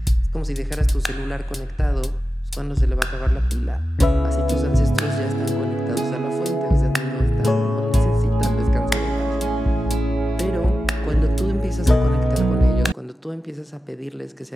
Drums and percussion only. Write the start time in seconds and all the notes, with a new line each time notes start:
0.07 kick, closed hi-hat
0.56 closed hi-hat
0.72 closed hi-hat
0.81 kick
0.89 closed hi-hat
1.05 finger snap, closed hi-hat
1.54 closed hi-hat
1.79 kick
2.04 closed hi-hat
2.53 closed hi-hat
2.77 kick
3.02 finger snap, closed hi-hat
3.27 kick
3.51 closed hi-hat
4.00 kick, closed hi-hat
4.49 closed hi-hat
4.74 kick
4.98 finger snap, closed hi-hat
5.47 closed hi-hat
5.97 closed hi-hat
6.46 closed hi-hat
6.71 kick
6.95 finger snap, closed hi-hat
7.20 kick
7.45 closed hi-hat
7.94 kick, closed hi-hat
8.43 closed hi-hat
8.68 kick
8.92 finger snap, closed hi-hat
9.41 closed hi-hat
9.66 kick
9.91 closed hi-hat
10.39 closed hi-hat
10.64 kick
10.89 finger snap, closed hi-hat
11.13 kick
11.38 closed hi-hat
11.87 kick, closed hi-hat
12.36 closed hi-hat
12.61 kick
12.85 finger snap, closed hi-hat